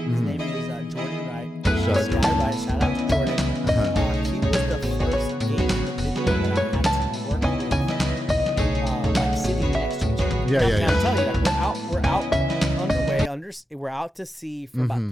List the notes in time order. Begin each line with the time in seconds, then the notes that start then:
Already playing: E3 B3 D#4 G#4 G#5
0.39 E4 G#4 D#5
0.96 E4 G#4 D#5
1.65 F#2 A2 A3 B3 E4 G#4 A4 B4, kick, closed hi-hat, tambourine
1.83 closed hi-hat
1.94 C#5, closed hi-hat, tambourine
2.12 B1, kick, closed hi-hat
2.23 C#2 A5, snare, clap, closed hi-hat, tambourine
2.40 closed hi-hat
2.52 open hi-hat, tambourine
2.69 kick, closed hi-hat
2.80 C#2 C#3 E3 B3 C#4 E4 B4 C#5 D#5 G#5, kick, closed hi-hat
2.99 closed hi-hat
3.09 C#3 E5, kick, closed hi-hat, tambourine
3.27 E4 B4 D#5, snare, closed hi-hat
3.38 C#2, snare, clap, closed hi-hat, tambourine
3.56 closed hi-hat
3.67 A#1 D#5, kick, open hi-hat, tambourine
3.84 snare, closed hi-hat
3.96 B1 A3 D#4 G#4 A4 C#5, kick, closed hi-hat, tambourine
4.14 closed hi-hat
4.25 closed hi-hat, tambourine
4.42 A1 D#4 G#4 A4 C#5, kick, closed hi-hat
4.53 B1 C#5, snare, clap, closed hi-hat, tambourine
4.71 closed hi-hat
4.82 A1 C#3 F#3 B3 F#4 G#4 C5, open hi-hat, tambourine
4.91 C#5
5.00 F#4 G#4 B4 C#5, kick, closed hi-hat
5.12 C#5, closed hi-hat
5.29 closed hi-hat
5.40 A2, closed hi-hat, tambourine
5.58 F#4 G#4 B4 C#5, kick, snare, closed hi-hat
5.69 A1, snare, clap, closed hi-hat, tambourine
5.87 closed hi-hat
5.98 F1, open hi-hat, tambourine
6.15 F#4 G#4 B4 C#5, snare, closed hi-hat
6.26 F#2 A2 G#3 A3 E4 G#4 A4 B4, kick, closed hi-hat, tambourine
6.45 closed hi-hat
6.55 C#5, closed hi-hat, tambourine
6.73 B1, kick, closed hi-hat
6.84 C#2 A5, snare, clap, closed hi-hat, tambourine
7.02 closed hi-hat
7.13 open hi-hat, tambourine
7.31 kick, closed hi-hat
7.41 C#2 C#3 E3 B3 D#4 E4 B4 C#5 D#5 G#5, kick, closed hi-hat
7.60 closed hi-hat
7.71 C#3 G#5, kick, closed hi-hat, tambourine
7.88 E4 B4 D#5, snare, closed hi-hat
8.00 C#2, snare, clap, closed hi-hat, tambourine
8.17 closed hi-hat
8.29 A#1 D#5, kick, open hi-hat, tambourine
8.46 snare, closed hi-hat
8.57 B1 F#3 A3 D4 D#4 G#4 A4 C#5, kick, closed hi-hat, tambourine
8.65 D#4
8.75 closed hi-hat
8.86 closed hi-hat, tambourine
9.04 A1 D#4 G#4 A4 C#5, kick, closed hi-hat
9.15 B1 F#5, snare, clap, closed hi-hat, tambourine
9.33 closed hi-hat
9.43 A1 B3 F#4 G#4 C#5, open hi-hat, tambourine
9.61 F#4 G#4 B4 C#5, kick, closed hi-hat
9.73 E5, closed hi-hat
9.91 closed hi-hat
10.01 A2, kick, closed hi-hat, tambourine
10.19 F#4 G#4 B4 C#5, kick, snare, closed hi-hat
10.31 A1, closed hi-hat, high tom
10.48 closed hi-hat
10.59 F1, mid tom, open hi-hat
10.77 closed hi-hat, floor tom
10.87 F#2 A2 G#3 A3 B3 E4 G#4 A4 B4, kick, crash, tambourine
10.96 B4
11.06 closed hi-hat
11.17 C#5, closed hi-hat, tambourine
11.34 B1, kick, closed hi-hat
11.45 C#2 A5, snare, clap, closed hi-hat, tambourine
11.63 closed hi-hat
11.75 open hi-hat, tambourine
11.92 kick, closed hi-hat
12.03 C#2 C#3 E3 B3 C#4 E4 B4 C#5 D#5 G#5, kick, closed hi-hat
12.22 closed hi-hat
12.32 C#3 E5, kick, closed hi-hat, tambourine
12.49 E4 B4 D#5, snare, closed hi-hat
12.61 C#2, snare, clap, closed hi-hat, tambourine
12.79 closed hi-hat
12.90 A#1 D#5, kick, open hi-hat, tambourine
13.08 snare, closed hi-hat
13.19 B1 F#3 A3 D#4 G#4 A4 C#5, kick, closed hi-hat, tambourine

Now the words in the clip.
His Mhm. name is uh, Jordan Wright. Uh, Shout out Sky Jordan. Wright. Shout out to Jordan. Uh huh. Uh, he was the first gay individual that I had to work with um, like sitting next to each other. Yeah, And I'm, yeah. I'm telling you, like we're out, we're out underway, under, we're out to sea for about Mhm.